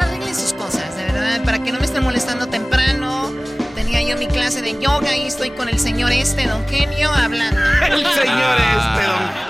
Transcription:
0.00 0.02 C3 medium
0.00 1.43 C3 medium
0.00 0.38 G3 medium
0.00 1.09 C4 loud
0.00 2.84 E4 medium
0.00 2.84 C5 medium
0.00 5.69 C6 medium
0.00 kick loud
0.00 closed hi-hat loud
0.24 closed hi-hat medium
0.38 1.78 G3 medium
0.38 closed hi-hat medium
0.59 closed hi-hat medium
0.74 snare loud
0.96 closed hi-hat medium
1.09 2.14 C4 loud
1.09 kick loud
1.09 snare soft
1.09 closed hi-hat medium
1.31 closed hi-hat medium
1.44 2.87 C3 medium
1.44 kick medium
1.44 closed hi-hat loud
1.67 closed hi-hat medium
1.80 2.51 G3 medium
1.80 kick loud
1.80 closed hi-hat medium
2.02 kick medium
2.02 closed hi-hat soft
2.15 2.87 C4 loud
2.15 snare loud
2.15 snare medium
2.39 closed hi-hat soft
2.52 2.88 G3 medium
2.52 closed hi-hat medium
2.73 kick loud
2.73 closed hi-hat medium
2.87 4.29 D3 medium
2.87 5.70 F#4 medium
2.87 5.70 D5 medium
2.87 kick loud
2.87 closed hi-hat loud
3.10 closed hi-hat medium
3.22 4.63 A3 medium
3.22 closed hi-hat medium
3.45 closed hi-hat medium
3.59 snare loud
3.82 closed hi-hat medium
3.93 5.00 D4 loud
3.93 kick loud
3.93 closed hi-hat medium
4.16 closed hi-hat medium
4.30 5.72 D3 medium
4.30 kick medium
4.30 closed hi-hat loud
4.52 closed hi-hat medium
4.65 5.37 A3 medium
4.65 closed hi-hat medium
4.88 kick medium
4.88 closed hi-hat soft
5.01 5.73 D4 loud
5.01 snare loud
5.01 snare medium
5.24 closed hi-hat soft
5.37 5.74 A3 medium
5.37 closed hi-hat medium
5.59 closed hi-hat medium
5.72 6.76 G1 loud
5.72 7.15 D3 medium
5.72 8.55 G4 medium
5.72 8.55 F5 medium
5.72 8.55 B5 medium
5.72 kick loud
5.72 closed hi-hat loud
5.95 closed hi-hat medium
6.09 7.50 G3 medium
6.09 closed hi-hat medium
6.31 closed hi-hat medium
6.45 snare loud
6.67 closed hi-hat medium
6.80 7.11 F1 medium
6.80 7.86 D4 loud
6.80 kick loud
6.80 snare soft
6.80 closed hi-hat medium
7.02 closed hi-hat medium
7.16 8.59 D3 medium
7.16 kick medium
7.16 closed hi-hat loud
7.38 closed hi-hat medium
7.52 7.83 G1 medium
7.52 8.21 G3 medium
7.52 kick loud
7.52 closed hi-hat medium
7.73 kick medium
7.73 closed hi-hat soft
7.87 8.59 D4 loud
8.22 8.58 G3 medium
8.58 9.00 C2 loud
8.58 9.00 E3 medium
8.58 kick loud
8.58 closed hi-hat medium
8.81 closed hi-hat medium
8.94 9.00 G3 medium
8.94 closed hi-hat medium

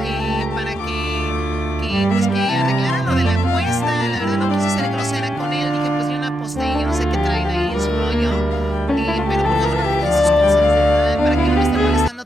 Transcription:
0.00 0.79 C#2 soft
0.00 0.20 A3 soft
0.00 0.20 G4 soft
0.00 0.21 G5 medium
0.20 0.78 A3 soft
0.20 0.81 G4 soft
0.20 0.40 A5 medium
0.40 0.44 A#5 medium
0.52 0.61 A5 medium
0.59 0.78 G5 medium
0.79 1.90 D2 medium
0.79 1.90 A3 medium
0.79 1.92 F4 soft
0.79 1.72 D6 medium
1.92 2.43 G2 medium
1.92 2.12 G3 soft
1.92 2.13 G4 medium
1.92 2.10 D5 medium
2.11 2.30 A#3 soft
2.11 2.32 A#4 soft
2.11 2.21 E5 medium
2.22 2.26 F5 medium
2.29 2.48 G3 soft
2.29 2.49 G4 soft
2.29 2.51 G5 medium
2.48 2.99 C3 medium
2.48 2.69 E3 soft
2.48 2.70 E4 medium
2.48 2.70 A5 medium
2.68 2.88 G3 soft
2.68 2.89 G4 soft
2.68 2.87 A#5 medium
2.86 3.05 E3 soft
2.86 3.06 E4 soft
2.86 2.96 C6 medium
3.06 3.56 F2 medium
3.06 3.26 C4 medium
3.06 3.28 F4 medium
3.06 3.25 C5 medium
3.25 3.45 A3 soft
3.25 3.47 A4 soft
3.25 3.29 D5 medium
3.36 3.45 E5 medium
3.44 3.63 C4 soft
3.44 3.64 F4 soft
3.44 3.63 F5 medium
3.63 4.14 A#2 medium
3.63 3.84 A#3 soft
3.63 3.85 F4 medium
3.63 3.81 G5 medium
3.81 4.03 D4 soft
3.81 4.04 A4 soft
3.81 4.02 A5 medium
4.00 4.21 A#3 soft
4.00 4.21 F4 soft
4.00 4.22 A#5 medium
4.20 4.80 G2 medium
4.20 4.51 E4 soft
4.20 4.75 G4 medium
4.20 4.39 A#4 medium
4.40 4.49 C5 medium
4.50 4.80 D4 medium
4.50 4.54 D5 medium
4.60 4.78 E5 medium
4.78 5.36 A2 medium
4.78 5.39 C#4 soft
4.78 5.39 G4 soft
4.78 4.87 F5 medium
4.98 5.06 E5 medium
5.17 5.25 G5 medium
5.37 6.34 D3 soft
5.37 6.36 D4 soft
5.37 6.36 F4 soft
5.37 5.95 F5 medium
6.55 7.69 D2 medium
6.55 7.15 A3 medium
6.55 6.76 C4 medium
6.75 6.85 D4 soft
6.86 6.96 E4 medium
6.95 7.15 F4 medium
7.13 7.72 F3 soft
7.13 7.33 G4 medium
7.13 7.69 F5 medium
7.34 7.38 A4 medium
7.45 7.48 G4 medium
7.53 7.71 F4 medium
7.72 8.90 D2 medium
7.72 7.91 G3 medium
7.72 8.67 A#4 medium
7.72 8.30 D5 medium
7.92 8.13 A3 medium
8.12 8.32 A#3 medium
8.31 8.89 G3 soft
8.31 8.38 E5 medium
8.51 8.58 F5 medium
8.70 8.89 G5 medium
8.88 10.06 C#2 medium
8.88 9.47 A3 medium
8.88 8.96 C#4 medium
8.88 9.47 A5 medium
9.08 9.11 E4 medium
9.17 9.21 F4 medium
9.26 9.47 G4 medium
9.45 10.06 E3 medium
9.45 9.66 A4 medium
9.45 10.05 E5 medium
9.65 9.77 A#4 medium
9.75 9.86 A4 medium
9.84 10.03 G4 medium
10.03 11.18 D2 medium
10.03 10.24 F3 medium
10.03 10.97 D5 medium
10.03 10.23 F5 medium
10.24 10.32 F3 medium
10.24 10.41 A5 medium
10.42 10.62 G3 medium
10.42 10.50 G5 medium
10.60 11.21 A3 medium
10.60 11.17 F5 medium
11.18 11.74 D2 medium
11.18 12.08 B3 medium
11.18 11.36 D4 medium
11.18 11.74 F5 medium
11.37 11.46 E4 medium
11.47 11.51 F4 medium
11.56 11.64 G4 medium
11.75 12.08 D2 medium
11.75 11.94 G#4 medium
11.75 12.08 E5 medium
11.94 12.08 A4 medium

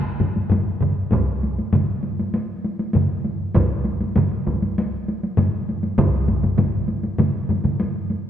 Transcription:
0.20 taiko low-mid medium
0.20 taiko mid medium
0.20 taiko high medium
0.36 taiko high medium
0.50 taiko low-mid medium
0.50 taiko mid medium
0.50 taiko high medium
0.81 taiko low-mid medium
0.81 taiko mid medium
1.11 taiko medium
1.11 taiko low-mid medium
1.11 taiko mid medium
1.11 taiko high medium
1.43 taiko high medium
1.59 taiko high soft
1.73 taiko low-mid medium
1.73 taiko mid medium
1.73 taiko high medium
2.03 taiko high soft
2.19 taiko high medium
2.34 taiko high medium
2.64 taiko high medium
2.79 taiko high medium
2.93 taiko low-mid medium
2.93 taiko mid medium
2.93 taiko high medium
3.25 taiko high medium
3.55 taiko medium
3.55 taiko low-mid medium
3.55 taiko mid medium
3.55 taiko high medium
3.84 taiko high medium
4.01 taiko high medium
4.16 taiko low-mid medium
4.16 taiko mid medium
4.16 taiko high medium
4.47 taiko medium
4.47 taiko high medium
4.62 taiko high medium
4.78 taiko high medium
5.08 taiko high medium
5.23 taiko high medium
5.37 taiko low-mid loud
5.37 taiko mid medium
5.37 taiko high medium
5.69 taiko high soft
5.83 taiko high medium
5.98 taiko medium
5.98 taiko low-mid medium
5.98 taiko mid loud
5.98 taiko high medium
6.28 taiko low-mid medium
6.28 taiko mid medium
6.28 taiko high medium
6.43 taiko low-mid medium
6.43 taiko mid medium
6.43 taiko high medium
6.58 taiko low-mid medium
6.58 taiko mid medium
6.58 taiko high medium
6.88 taiko high soft
7.03 taiko high medium
7.18 taiko low-mid medium
7.18 taiko mid medium
7.18 taiko high medium
7.49 taiko low-mid medium
7.49 taiko mid medium
7.49 taiko high medium
7.64 taiko low-mid medium
7.64 taiko mid medium
7.64 taiko high medium
7.80 taiko high medium
8.10 taiko high soft

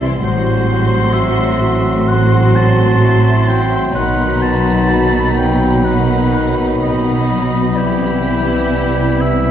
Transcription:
0.00 0.20 C2 medium
0.00 0.21 C3 medium
0.00 0.28 C3 soft
0.00 0.23 E3 medium
0.00 0.28 G3 soft
0.00 1.11 G3 medium
0.00 2.55 C4 soft
0.00 0.22 E4 medium
0.00 0.28 E4 soft
0.00 0.21 C6 medium
0.22 3.91 A1 medium
0.22 3.91 A2 medium
0.22 2.06 A2 soft
0.22 2.03 F#3 medium
0.22 3.91 F#3 medium
0.22 3.92 C4 medium
0.22 3.91 F#4 medium
0.22 2.03 F#4 medium
0.22 1.14 C5 medium
0.22 2.03 C6 medium
0.22 4.91 C6 soft
0.70 1.60 A3 soft
1.13 3.96 F#3 medium
1.13 3.02 F#4 soft
1.13 2.09 E5 medium
1.61 3.48 A3 soft
2.07 3.99 A2 soft
2.07 3.92 F#3 medium
2.07 3.01 F#4 medium
2.07 2.57 F#5 medium
2.07 3.91 C6 medium
2.55 3.99 C4 soft
2.55 3.49 A5 medium
3.03 3.96 E4 medium
3.03 6.93 F#4 soft
3.48 7.39 A3 soft
3.48 3.94 G5 medium
3.94 7.74 B1 medium
3.94 5.83 B2 soft
3.94 7.74 B2 medium
3.94 7.60 D#3 medium
3.94 7.47 F#3 medium
3.94 5.81 F#3 medium
3.94 9.50 B3 medium
3.94 7.48 D#4 medium
3.94 5.81 D#4 soft
3.94 4.43 F#5 medium
3.94 5.80 B5 medium
4.42 5.35 F#3 soft
4.42 5.37 A5 medium
4.90 6.80 D#4 soft
4.90 9.44 B5 medium
5.36 7.28 F#3 soft
5.36 5.86 G5 medium
5.84 7.82 B2 soft
5.84 6.79 F#3 medium
5.84 6.80 D#4 medium
5.84 6.54 F#5 medium
5.84 6.79 B5 medium
6.32 9.50 B3 soft
6.80 7.75 F#3 medium
6.80 7.81 D#4 soft
6.80 7.76 D#4 medium
6.80 7.78 D#5 medium
6.80 7.76 B5 medium
7.30 7.81 F#3 soft
7.75 9.50 C2 medium
7.75 9.50 C3 soft
7.75 9.50 E3 soft
7.75 9.50 E3 medium
7.75 9.50 G3 medium
7.75 9.50 E4 soft
7.75 9.22 G4 medium
7.75 9.50 B5 medium
8.25 9.20 G3 soft
8.72 9.50 E4 soft
9.20 9.50 E5 medium

